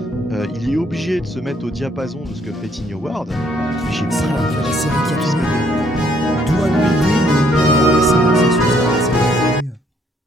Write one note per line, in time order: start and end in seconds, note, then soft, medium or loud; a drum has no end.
0.11 0.57 B1 medium
0.11 0.49 B3 medium
0.11 concert bass drum medium
0.38 0.49 F#3 soft
0.38 0.49 D#4 medium
0.38 0.48 F#4 soft
0.38 0.48 D#5 soft
0.38 0.49 D#5 medium
0.38 snare soft
0.52 0.58 A#3 medium
0.65 1.09 F#2 medium
0.65 1.08 G#3 medium
0.65 concert bass drum medium
0.91 1.02 F#3 soft
0.91 1.02 D#4 soft
0.91 1.01 F#4 soft
0.91 1.01 D#5 soft
0.91 1.02 D#5 soft
0.91 snare soft
1.06 1.18 F#3 medium
1.18 1.63 A#1 medium
1.18 2.74 A#3 medium
1.18 concert bass drum medium
1.44 1.54 A#3 soft
1.44 1.54 D#4 soft
1.44 1.54 F4 soft
1.44 1.55 F4 soft
1.44 1.54 D#5 soft
1.44 1.55 D#5 soft
1.44 snare soft
1.71 2.11 F2 soft
1.71 concert bass drum medium
1.98 2.08 A#3 soft
1.98 2.08 D#4 soft
1.98 2.07 F4 soft
1.98 2.08 F4 soft
1.98 2.07 D#5 soft
1.98 snare soft
2.24 2.68 A#1 soft
2.24 concert bass drum medium
2.24 snare soft
2.51 2.61 A#3 soft
2.51 2.61 D4 soft
2.51 2.60 F4 soft
2.51 2.61 F4 soft
2.51 2.60 D5 soft
2.51 2.61 F5 soft
2.77 3.22 F2 medium
2.77 concert bass drum medium
2.77 snare soft
3.04 3.14 A#3 soft
3.04 3.14 D4 soft
3.04 3.13 F4 soft
3.04 3.14 F4 soft
3.04 3.13 D5 soft
3.04 3.14 F5 soft
3.30 3.74 D#2 medium
3.30 5.38 D#3 medium
3.30 5.38 A#3 medium
3.30 3.55 A#3 medium
3.30 4.06 D#4 medium
3.30 4.06 F#4 loud
3.30 4.06 F#5 medium
3.30 concert bass drum medium
3.30 snare medium
3.30 crash medium
3.57 3.67 A#3 medium
3.57 3.85 C#4 medium
3.57 3.67 D#4 medium
3.71 snare medium
3.83 4.27 A#1 medium
3.83 4.88 D#4 medium
3.83 concert bass drum medium
3.83 snare medium
4.09 4.20 A#3 medium
4.09 4.20 D#4 medium
4.09 4.21 F#4 medium
4.09 4.35 A#4 loud
4.09 4.34 A#5 medium
4.09 snare medium
4.36 4.81 D#2 medium
4.36 4.48 A#4 loud
4.36 4.63 D#5 loud
4.36 4.61 D#6 medium
4.36 concert bass drum medium
4.36 snare medium
4.63 4.73 A#3 medium
4.63 4.72 D#4 medium
4.63 4.75 A#4 medium
4.63 4.88 C#5 loud
4.63 4.88 C#6 medium
4.89 5.33 A#1 medium
4.89 5.38 D#4 medium
4.89 5.14 G#4 medium
4.89 5.14 B4 loud
4.89 5.14 B5 medium
4.89 concert bass drum medium
4.89 snare medium
5.03 snare medium
5.15 5.25 A#3 medium
5.15 5.25 D#4 medium
5.15 5.27 F#4 medium
5.15 5.42 A#4 loud
5.15 5.41 A#5 medium
5.15 snare medium
5.42 5.87 D#2 medium
5.42 7.51 D#3 medium
5.42 7.51 B3 medium
5.42 5.97 C#4 medium
5.42 5.79 D#4 loud
5.42 5.80 G#4 loud
5.42 5.80 G#5 medium
5.42 concert bass drum medium
5.42 snare medium
5.42 crash soft
5.69 5.78 G#3 medium
5.69 5.78 B3 medium
5.69 5.78 D#4 medium
5.81 5.87 D#4 medium
5.81 5.97 F#4 medium
5.81 5.94 F#5 medium
5.81 snare medium
5.94 6.39 D#2 medium
5.94 6.50 B3 medium
5.94 6.32 D#4 medium
5.94 6.33 G#4 loud
5.94 6.32 G#5 medium
5.94 concert bass drum medium
5.94 snare medium
6.21 6.32 G#3 medium
6.21 6.32 B3 medium
6.21 6.32 D#4 medium
6.21 snare medium
6.34 6.40 C#4 medium
6.34 6.42 F4 loud
6.34 6.48 F5 medium
6.46 6.93 D#2 loud
6.46 6.58 D#4 medium
6.46 7.54 D#4 loud
6.46 6.73 F#4 loud
6.46 6.54 F#5 medium
6.46 concert bass drum loud
6.46 snare medium
6.72 6.84 G#3 medium
6.72 6.84 B3 medium
6.72 6.84 D#4 medium
6.72 6.98 F4 loud
6.72 6.99 G#5 loud
6.76 7.02 G#4 loud
6.99 7.45 D#2 loud
6.99 7.27 F#4 loud
6.99 7.26 A#4 loud
6.99 7.25 A#5 loud
6.99 concert bass drum medium
6.99 snare medium
7.14 snare medium
7.26 7.37 G#3 medium
7.26 7.37 B3 medium
7.26 7.37 D#4 medium
7.26 7.51 G#4 loud
7.26 7.40 B4 loud
7.26 7.33 B5 loud
7.26 snare medium
7.51 7.98 D#2 loud
7.51 8.03 F#3 loud
7.51 8.56 A#3 loud
7.51 7.66 F#4 loud
7.51 8.28 A#4 loud
7.51 8.30 D#5 loud
7.51 8.29 D#6 loud
7.51 concert bass drum loud
7.51 snare medium
7.51 crash soft
7.79 7.89 F#3 medium
7.79 7.89 A#3 medium
7.79 7.90 D#4 medium
7.79 8.60 F#4 loud
7.94 snare medium
8.07 8.51 A#1 loud
8.07 8.60 F3 loud
8.07 concert bass drum medium
8.07 snare medium
8.32 8.42 F#3 medium
8.32 8.42 A#3 medium
8.32 8.43 D#4 medium
8.32 8.59 F#4 loud
8.32 8.45 A#4 loud
8.32 8.58 A#5 loud
8.32 snare medium
8.57 9.04 B1 loud
8.57 9.12 D#3 loud
8.57 9.12 B3 loud
8.57 8.70 G#4 loud
8.57 9.12 G#4 loud
8.57 8.85 B4 loud
8.57 8.66 B5 loud
8.57 concert bass drum medium
8.57 snare medium
8.84 8.96 D#3 medium
8.84 8.96 G#3 medium
8.84 8.96 D#4 medium
8.84 9.10 F#4 loud
8.84 8.99 A#4 loud
8.84 8.92 A#5 loud
9.12 9.52 B1 loud
9.12 9.60 D#3 medium
9.12 9.60 B3 loud
9.12 9.60 D#4 loud
9.12 9.25 F4 loud
9.12 9.60 G#4 loud
9.12 9.60 G#5 loud
9.12 concert bass drum medium
9.12 snare medium
9.26 snare medium
9.38 9.49 D#3 medium
9.38 9.49 G#3 medium
9.38 9.60 D#4 medium
9.38 9.49 D#4 medium
9.38 snare medium